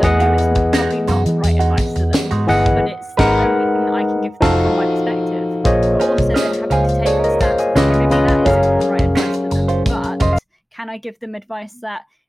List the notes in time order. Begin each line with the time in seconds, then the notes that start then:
0.03 E2 E3 B3 G#4 D#5 F#5, kick, closed hi-hat, tambourine
0.20 G#3 D#4 F#4, closed hi-hat
0.38 muted clean electric guitar stroke, closed hi-hat, muted conga
0.55 muted clean electric guitar stroke, kick, closed hi-hat
0.73 G#3 D#4 F#4, snare, closed hi-hat, tambourine, high conga
0.90 closed hi-hat
1.07 F#2 G#3 D#4 F#4, closed hi-hat, tambourine, low conga
1.25 E3, muted clean electric guitar stroke, closed hi-hat
1.42 E2, muted clean electric guitar stroke, closed hi-hat, tambourine
1.59 G#3 D#4 F#4, closed hi-hat
1.77 kick, closed hi-hat, tambourine, muted conga
1.95 E2, muted clean electric guitar stroke, closed hi-hat
2.13 muted clean electric guitar stroke, snare, closed hi-hat, tambourine, high conga
2.31 G#2 G#3 D#4 F#4, closed hi-hat
2.47 G1 E3 B3 G#4 D#5 F#5, muted clean electric guitar stroke, open hi-hat, tambourine, high conga
2.66 muted clean electric guitar stroke, kick, closed hi-hat
3.17 G#1 G#3 B3 D#4 F#4 A#4 B4 F#5, kick, snare, crash
4.41 F1 F3 D#4 F#4 A4 F5, kick, snare, crash
5.64 A#1 A#3 F4 G#4 C5 C#5 D#5, kick, closed hi-hat
5.82 closed hi-hat
6.00 C#4 D#4 G#4, closed hi-hat, muted conga
6.18 C2, kick, closed hi-hat
6.34 C#4 D#4 G#4, snare, tambourine, high conga
6.52 muted clean electric guitar stroke, closed hi-hat
6.70 C#2 C#4 D#4 G#4 C5 F5, closed hi-hat, tambourine
6.89 muted clean electric guitar stroke, closed hi-hat
7.05 C4 D4 G#4 A4 C#5, closed hi-hat, tambourine
7.18 C#4 D#4 A#4
7.24 A#4 D#5, closed hi-hat
7.40 C5 F5, muted clean electric guitar stroke, kick, closed hi-hat, tambourine, muted conga
7.58 D#5 G#5, muted clean electric guitar stroke, closed hi-hat
7.75 C#2 C#3 A#3 C#4 E4 F4 G4 B4 D#5, snare, tambourine, high conga
7.89 B3 F4 G#4
7.93 closed hi-hat
8.10 C#3 C#4 F4 B4 D#5, closed hi-hat, tambourine, high conga
8.28 muted clean electric guitar stroke, kick, closed hi-hat
8.45 F#1 F#3 C#4 F4 G#4 A4 A#4 F5, kick, closed hi-hat, tambourine, muted conga
8.53 A#4
8.63 closed hi-hat
8.80 closed hi-hat, muted conga
8.98 F1, muted clean electric guitar stroke, kick, closed hi-hat
9.15 C#4 F4 C5, snare, tambourine, high conga
9.34 closed hi-hat
9.50 F#1, muted clean electric guitar stroke, closed hi-hat, tambourine
9.68 C#4 F4 C5, closed hi-hat
9.86 muted clean electric guitar stroke, kick, closed hi-hat, tambourine, low conga
10.03 muted fingered electric bass stroke, closed hi-hat
10.20 F1 C#4 F4 C5 D#5, kick, closed hi-hat, tambourine, muted conga
10.33 F5